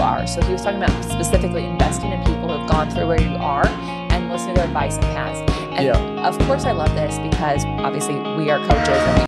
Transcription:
Already playing: C2 A#3 C#4 F4
0.18 A#1 C#4
0.41 A#3, kick, closed hi-hat
0.65 F4
0.87 A#1 A#3, kick, snare, closed hi-hat
1.10 G#1 F4
1.33 A#1 F3, kick, closed hi-hat
1.56 C#4
1.79 C2 F4, kick, snare, closed hi-hat
2.03 A#1 C#4
2.26 A#3, kick, closed hi-hat
2.49 F4
2.72 A#1 A#3, kick, snare, closed hi-hat
2.95 G#1 F4
3.18 A#1 F3, kick, closed hi-hat
3.41 C#4
3.64 F4, kick, snare, closed hi-hat
3.88 C#4
4.10 A#3, kick, closed hi-hat
4.34 F4
4.56 C#2 A#3, kick, snare, closed hi-hat
4.80 G#1 D#3
5.02 D#3, kick, closed hi-hat
5.27 C#4
5.48 F#4, kick, snare, closed hi-hat
5.72 C#4
5.94 G#3, kick, closed hi-hat
6.17 F#4
6.40 D#2 G#3, kick, snare, closed hi-hat
6.63 F#1 F#4
6.86 G#1 D#3, kick, closed hi-hat
7.09 C#4
7.32 A#1 F#4, kick, snare, closed hi-hat
7.55 G#1 C#4
7.78 G#3
8.01 F#4
8.25 G#3
8.48 F#4
8.70 D#2 D#3 D#4 F#4 A#4 D#5 F5, kick, crash
8.91 A#3 D#4 F#4 A#4 D#5, open hi-hat
9.05 A#1
9.14 D#4 F#4 A#4 D#5, kick, snare, closed hi-hat

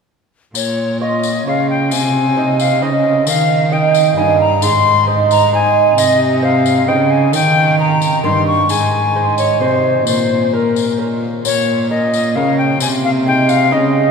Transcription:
0.54 A#2 C#5, tambourine
1.00 C#4 F4 C#5 D#5
1.23 tambourine
1.46 C#3 C#4 F4 C#5 F5
1.70 G5
1.91 C3 G#5, tambourine
2.37 C4 D#4 D#5
2.60 F5, tambourine
2.81 C#3 C4 D#4 D#5
3.27 D#3 F5, tambourine
3.72 A#3 D#4 D#5 G5
3.95 tambourine
4.17 G2 A#3 D#4 D#5 G#5
4.41 A#5
4.62 G#2 C6, tambourine
5.07 C4 D#4 D#5
5.31 A#5, tambourine
5.53 C4 D#4 D#5 G#5
5.97 C3 D#5, tambourine
6.42 C4 D#4 D#5 F5
6.66 tambourine
6.88 C#3 C4 D#4 D#5 G5
7.11 G#5
7.33 D#3 G5, tambourine
7.78 A#3 D#4 D#5 A#5
8.02 tambourine
8.23 G2 A#3 D#4 D#5 C6
8.47 C#6
8.69 G#2 G#5, tambourine
9.15 G#3 D#4 C5
9.38 C#5, tambourine
9.60 C3 G#3 D#4 C5
10.06 A#2 C5, tambourine
10.53 C#4 A#4
10.76 tambourine
10.98 C#4 A#4
11.45 A#2 C#5, tambourine
11.90 C#4 A#4 D#5
12.14 tambourine
12.35 C#3 C#4 A#4 F5
12.58 G5
12.80 C3 G#5, tambourine
13.04 F5
13.26 G#3 D#4 D#5 G5
13.49 F5, tambourine
13.71 C#3 G#3 D#4 D#5

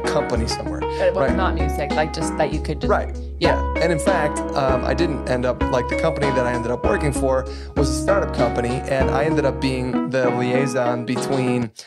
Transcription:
Already playing: C#2 A#4
0.04 F#3 A#3 C#4 D#4 F#4, closed hi-hat
0.20 F#4
0.36 C#2, kick, closed hi-hat
0.51 G#4
0.66 D#4, closed hi-hat
0.82 A#4
0.97 closed hi-hat
1.27 C#2 F#3 G#3 B3 D#4 E4, kick, closed hi-hat
1.59 C#4 F#4, kick, closed hi-hat
1.90 B3 G#4, snare, closed hi-hat
2.21 F#3 G#3 B3 D#4, closed hi-hat
2.51 C#2, closed hi-hat
2.83 C#2 B3, closed hi-hat
3.15 closed hi-hat
3.44 C#2 C#4 B4, kick, closed hi-hat
3.76 D#4 C#5, closed hi-hat
4.06 E3 G#3 B3 C#4 D#4 B4, snare, closed hi-hat
4.37 E4, closed hi-hat
4.68 C#2 E3 G#3 B3 D#4 G#4, kick, closed hi-hat
4.99 C#4, closed hi-hat
5.30 closed hi-hat
5.61 C#2 C#4 B4, kick, closed hi-hat
5.91 D#4 C#5, closed hi-hat
6.22 E3 G#3 B3 C#4 D#4 B4, snare, closed hi-hat
6.54 E4, closed hi-hat
6.84 C#2 E3 G#3 B3 D#4 G#4, kick, closed hi-hat
7.15 C#2 C#4, closed hi-hat
7.46 closed hi-hat
7.76 C#2 C#4 D#4, kick, closed hi-hat
8.07 F#3 A#3 C#4 E4 D#5, closed hi-hat
8.38 C#4 F#4, snare, closed hi-hat
8.69 F#4, snare, closed hi-hat
9.00 C#2 F#3 A#3 C#4 D#4 A#4, kick, closed hi-hat
9.31 D#4, closed hi-hat
9.62 closed hi-hat
9.93 B3 E4
10.24 C#3 F#3 G#3 B3 C#4 D#4 F#4
10.55 B3
10.59 G#4
10.86 D#4
11.16 C#3 F#3 G#3 B3 F#4, snare
11.32 snare
11.47 B3

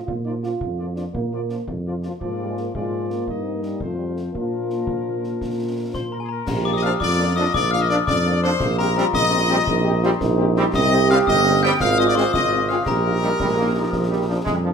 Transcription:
0.06 A#2 F4, concert bass drum
0.25 F3 A#3 D#4 F4 D5
0.43 F3 A#3 F4 D5, snare
0.61 F2, concert bass drum
0.79 F3 A#3 F4 D5
0.96 F3 A#3 D4 F4 D5, snare
1.13 A#2 A#3, concert bass drum
1.32 F3 A#3 F4 D5
1.49 F3 A#3 F4 D5, snare
1.68 F2, concert bass drum
1.86 F3 A#3 F4 D5
2.02 F3 A#3 F4 D5, snare
2.20 G#2 F3 A#3 F4 D5, concert bass drum
2.40 G3
2.49 G#3
2.57 A#3, snare
2.75 G#2 F3 G#3 A#3 F4 D5, concert bass drum
3.10 A#3, snare
3.27 G2 A#3 D#4 D#5, concert bass drum
3.43 C4
3.55 A#3
3.63 G3, snare
3.80 F2 F3 A3 C4 F4 C5, concert bass drum
3.98 G3
4.07 G3
4.15 A3, snare
4.32 F3 A#3 D4 F4, concert bass drum
4.36 A#2 A#4
4.70 snare
4.87 A#2, concert bass drum
5.24 snare
5.41 A#2, concert bass drum, snare
5.93 A#2 C5 C6, concert bass drum, snare
6.11 A#4 A#5
6.20 G#4 G#5
6.29 A#4 A#5
6.47 A#1 G4, concert bass drum, snare, crash
6.65 F3 A#3 D4 D5 D6
6.73 D#5 D#6
6.82 F3 A#3 D4 F5 F6, snare
6.99 F2 F4 D5 D6, concert bass drum, snare
7.18 F3 A#3 D4
7.35 F3 A#3 D4 D#5 D#6
7.39 D4
7.52 A#1 D5 D6, concert bass drum, snare
7.71 F3 A#3 D4 F5 F6
7.79 D#5 D#6
7.88 F3 A#3 D4 D5 D6, snare
8.06 F2 D4 D5 D6, concert bass drum, snare
8.25 F3 A#3 D4
8.42 F3 A#3 D4 C5 C6, snare
8.60 A#1 F4, concert bass drum, snare, crash
8.78 G3 C4 G4 A#4 A#5
8.96 G3 C4 G4 A#4 A#5, snare
9.13 A#1 D#5 D#6, concert bass drum, snare
9.32 G3 C4 G4
9.50 G3 C4 G4
9.67 A#1 D#4, concert bass drum, snare
9.84 G3 C4 G4
10.02 G3 C4 F4 G4, snare
10.21 A#1 D#4, concert bass drum, snare
10.38 G3 C4 G4
10.55 G3 C4 G4, snare
10.72 C2 G4 D#5 D#6, concert bass drum, snare, crash
10.91 G3 C4 G4
11.09 G3 C4 G4 F5 F6, snare
11.27 G1 D#5 D#6, concert bass drum, snare
11.44 G3 C4 G4
11.63 G3 C4 G4 G5 G6
11.80 G#1 F4 F5 F6, concert bass drum, snare
11.98 G#3 C4 F4 D#5 D#6
12.07 D5 D6
12.15 G#3 C4 F4 C5 C6, snare
12.33 G#1 D#5 D#6, concert bass drum, snare
12.52 G#3 C4 F4
12.68 G#3 C4 F4 F5 F6, snare
12.84 A#1 G4 A#4 A#5, concert bass drum, snare, crash
13.07 G3 A#3 D#4
13.22 G3 A#3 D#4, snare
13.40 A#1 G3, concert bass drum, snare
13.49 G#3
13.57 G3 A#3 D#4
13.75 F3 G3 A#3 D#4
13.93 A#1, concert bass drum, snare
14.09 G3
14.13 F3 A#3 D4
14.28 F3 A#3 D4
14.44 F2 G#3, concert bass drum, snare
14.55 G3
14.64 F3 A#3 D4

